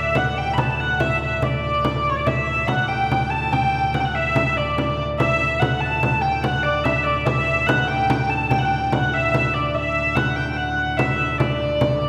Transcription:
Already playing: D2 A2 E5
0.15 F#5, frame drum
0.38 G5
0.53 B5
0.58 A5, frame drum
0.80 F#5
1.00 E5, frame drum
1.22 E5
1.42 D5, frame drum
1.63 frame drum
1.85 frame drum
2.06 D5
2.10 C#5
2.16 D5
2.27 E5, frame drum
2.48 frame drum
2.67 D2 A2 F#5, frame drum
2.88 G5, frame drum
3.11 frame drum
3.30 A5
3.52 G5, frame drum
3.94 F#5, frame drum
4.00 G5
4.05 F#5
4.15 E5, frame drum
4.36 frame drum
4.57 D5
4.78 frame drum
5.19 E5, frame drum
5.41 frame drum
5.59 F#5, frame drum
5.80 A5
6.03 frame drum
6.21 G5
6.43 F#5, frame drum
6.63 D5
6.84 E5, frame drum
7.04 D5, frame drum
7.26 E5, frame drum
7.67 D2 A2 F#5, frame drum
7.88 G5, frame drum
8.10 frame drum
8.30 A5
8.50 G5, frame drum
8.59 F#5
8.65 G5
8.92 F#5, frame drum
9.13 E5, frame drum
9.34 frame drum
9.54 D5
9.75 E5
10.15 F#5, frame drum
10.36 G5, frame drum
10.53 F#5 G5
10.77 F#5
10.97 E5, frame drum
11.39 D5, frame drum
11.61 frame drum
11.81 frame drum
12.03 frame drum

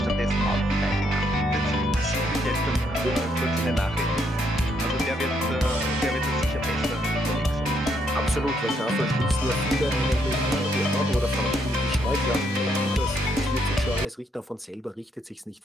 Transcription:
Already playing: D3 B3
0.09 G1 G2 D5
0.30 D3 G3 B3 D4 B4
0.41 C5
0.50 G1 B3 D5
0.59 D4 C5
0.69 D3 G3 B3 D4 B4
0.90 G1 G2 G4
1.02 A4
1.12 D3 G3 B3 D4
1.23 B4
1.32 D2 D3 F#4
1.52 D3 G3 B3 D4 B4
1.64 D5
1.74 G2 B4
1.83 B4
1.93 A1 A2 E3 G3 B3 G4 B4, kick, crash
2.04 E5
2.14 E3 G3 A3 C4 E4 C5, snare, closed hi-hat
2.24 A4
2.34 A1 B3 G4, snare, closed hi-hat
2.45 C5
2.54 E3 A3 C4 E4 B4, closed hi-hat
2.65 C5
2.75 A1 E2 D5, kick, closed hi-hat
2.95 E3 A3 B3 C4 E4 E5, snare, closed hi-hat
3.06 C5
3.16 E2 E3 D5, snare, closed hi-hat
3.26 C5
3.36 E3 A3 B3 C4 E4 G4, closed hi-hat
3.47 E5
3.57 A2 C5, closed hi-hat
3.67 D5
3.77 A1 A2 D5, kick, closed hi-hat
3.97 E3 G3 A3 C4 E4 B4, closed hi-hat
4.09 C5
4.17 A1 B3 E5, snare, closed hi-hat
4.28 D5
4.39 E3 A3 C4 E4 C5, snare, closed hi-hat
4.58 A1 E2 A4, kick, closed hi-hat
4.68 B4
4.79 E3 A3 B3 C4 E4, closed hi-hat
4.90 C5
4.99 E2 E3 G4, snare, closed hi-hat
5.20 E3 A3 B3 C4 E4 C5, closed hi-hat
5.31 E5
5.41 A2 C5, closed hi-hat
5.52 C5
5.61 D2 D3 C5, kick, crash
5.72 D5
5.81 D3 A3 C4 F#4 C5, closed hi-hat
5.92 A4
6.02 D2 F#4, snare, closed hi-hat
6.12 C5
6.21 D3 A3 C4 F#4 B4, snare, closed hi-hat
6.32 C5
6.42 D2 A2 D5, kick, closed hi-hat
6.62 D3 A3 C4 E4 F#4 E5, closed hi-hat
6.73 F#4 C5
6.83 A1 A3 D5, snare, closed hi-hat
6.95 C5
7.04 D3 A3 C4 F#4, closed hi-hat
7.16 D5
7.25 D3 C5, snare, closed hi-hat
7.35 D5
7.45 D2 D3 D5, kick, closed hi-hat
7.66 D3 A3 C4 F#4 B4, snare, closed hi-hat
7.76 C5
7.86 D2 F#4 E5, snare, closed hi-hat
7.97 D5
8.07 D3 A3 C4 F#4 C5, closed hi-hat
8.27 D2 A2 A4, kick, closed hi-hat
8.37 B4
8.48 D3 A3 C4 F#4
8.57 C5
8.69 A3 A4, snare
8.88 D3 A3 C4 F#4 C5, high tom
8.99 D5, mid tom
9.10 D3 C5, mid tom
9.20 C5, floor tom
9.30 C2 C5, kick, crash
9.41 D#5
9.50 C3 G3 C4 D#4 C5, ride
9.62 A4
9.71 C2 G4, snare, ride
9.83 C5
9.91 C3 G3 C4 D#4 B4, ride
10.04 C5
10.12 C2 D5, kick, snare, ride
10.32 C3 G3 C4 D#4 D#5, snare, ride
10.45 C5
10.52 G2 D5, snare, ride
10.64 C5
10.72 C3 G3 C4 D#4 G4, ride
10.85 D#5
10.93 C5, snare, ride
11.06 D5
11.13 C2 D5, kick, ride
11.33 C3 G3 C4 D#4 B4, snare, ride
11.46 C5
11.54 C2 D#5, snare, ride
11.66 D5
11.74 C3 G3 C4 D#4 C5, ride
11.94 C2 A4, kick, ride
12.04 B4
12.15 C3 G3 C4 D#4, snare, ride
12.25 C5
12.34 G2 G4, snare, ride
12.55 C3 G3 C4 D#4 C5, ride
12.67 D#5
12.75 C5, ride
12.87 C5
12.96 G1 B4, kick, crash
13.07 D5
13.16 D3 G3 B3 D4 B4, ride
13.27 A4
13.37 G1 G4, snare, ride
13.47 C5
13.56 D3 G3 B3 D4 B4, ride
13.67 C5
13.77 G1 D5, kick, snare, ride
13.97 D3 G3 B3 D4 E5, ride

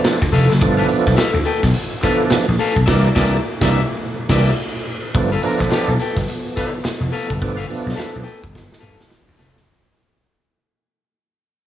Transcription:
Already playing: F3 A3 B3 D4
0.05 muted clean electric guitar stroke, snare, clap, closed hi-hat
0.22 D2, muted clean electric guitar stroke, kick, snare
0.32 F1 A4 B4 F5, snare, open hi-hat
0.49 F#1, muted clean electric guitar stroke, snare
0.60 G1 F3 A3 B3 D4, muted clean electric guitar stroke, kick, closed hi-hat
0.77 A4 B4 F5
0.88 muted clean electric guitar stroke, closed hi-hat
1.06 B1, muted clean electric guitar stroke, kick, snare
1.16 A4 B4 F5, muted slap bass stroke, snare, clap, closed hi-hat
1.34 D2, muted clean electric guitar stroke
1.45 A4 B4 G5, closed hi-hat
1.63 B1, muted clean electric guitar stroke, kick, snare
1.74 muted clean electric guitar stroke, closed hi-hat
1.91 muted clean electric guitar stroke
2.02 F3 A3 B3 D4 A4 B4 F5, kick, snare, clap, closed hi-hat
2.20 muted clean electric guitar stroke
2.30 muted clean electric guitar stroke, muted slap bass stroke, snare, clap, closed hi-hat
2.48 A#1, muted clean electric guitar stroke
2.59 A4 B4 F5, open hi-hat
2.76 B1, muted clean electric guitar stroke, kick
2.86 C2 E3 G3 A#3 D4 A#4 D5 E5, kick, snare, crash
3.15 C2 E3 G3 A#3 D4 A#4 D5 E5, kick, snare
3.61 C2 E3 G3 A#3 D4 A#4 D5 E5, kick, snare
4.29 C2 E3 G3 A#3 D4 A#4 D5 E5, kick, snare, crash
5.14 G1 F3 A3 B3 D4, muted clean electric guitar stroke, kick, closed hi-hat
5.32 A4 B4 F5
5.43 F3 A3 B3 D4 F4 A#4, muted clean electric guitar stroke, closed hi-hat
5.59 A#1 F3 D4 B4, muted clean electric guitar stroke, kick, snare
5.70 D3 B3 G4 A4 B4 F5, muted slap bass stroke, snare, clap, closed hi-hat
5.88 B1, muted clean electric guitar stroke
5.99 A4 B4 G5, closed hi-hat
6.16 G1, muted clean electric guitar stroke, kick, snare
6.28 muted clean electric guitar stroke, closed hi-hat
6.56 F3 D4 A4 B4 F5, kick, snare, closed hi-hat
6.73 muted clean electric guitar stroke
6.83 muted clean electric guitar stroke, muted slap bass stroke, snare, clap, closed hi-hat
7.00 F1, muted clean electric guitar stroke
7.12 A4 B4 F5, open hi-hat
7.30 F#1, muted clean electric guitar stroke, kick
7.39 G1 F3 A3 B3 D4, muted clean electric guitar stroke, kick, closed hi-hat
7.57 A4 B4 F5
7.67 F3 A3 B3 D4, muted clean electric guitar stroke, closed hi-hat
7.84 B1, muted clean electric guitar stroke
7.89 snare
7.96 A4 B4 F5, muted slap bass stroke, clap, closed hi-hat
8.00 snare
8.13 B1, muted clean electric guitar stroke
8.23 A4 B4 G5
8.27 closed hi-hat
8.40 G1, muted clean electric guitar stroke, kick
8.52 G1, muted clean electric guitar stroke, kick, snare
8.67 muted clean electric guitar stroke
8.72 snare
8.79 G2 A4 B4 F5
8.97 muted clean electric guitar stroke, snare
9.10 muted clean electric guitar stroke, snare, clap
9.27 D2, muted clean electric guitar stroke
9.38 F1 A4 B4 F5, snare
9.54 F#1, muted clean electric guitar stroke, snare

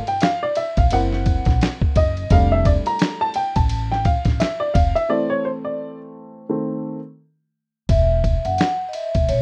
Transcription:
0.07 G5, ride
0.21 F5, snare, hi-hat pedal, ride
0.43 D5
0.55 E5, ride
0.77 A#1 F5, kick, ride
0.91 F#1 A#3 C4 E4 F#5, ride
1.13 snare
1.26 kick, ride
1.45 A#1, kick, snare, ride
1.61 snare, hi-hat pedal, ride
1.82 kick
1.96 F#1 D#5, kick, ride
2.17 ride
2.30 F1 G3 A3 D4 F5, kick, ride
2.52 E5
2.65 D5, kick, ride
2.86 A#5, ride
2.99 snare, hi-hat pedal, ride
3.21 A5
3.34 G5, ride
3.56 A1 A5, kick, ride
3.69 ride
3.92 G5, snare
4.05 F5, kick, ride
4.25 A1, kick, snare, ride
4.40 E5, snare, hi-hat pedal, ride
4.60 D5
4.74 F1 F5, kick, ride
4.95 E5, ride
5.09 E3 A3 C4 D5
5.30 C#5
5.45 C5
5.65 D5
6.49 D#3 A3 C4
7.89 E1 E5, kick, ride
8.24 kick, ride
8.45 F#1 F#5, ride
8.58 snare, hi-hat pedal, ride
8.89 D#5
8.93 E5, ride
9.15 E1, kick, ride
9.29 B1 C#5, ride

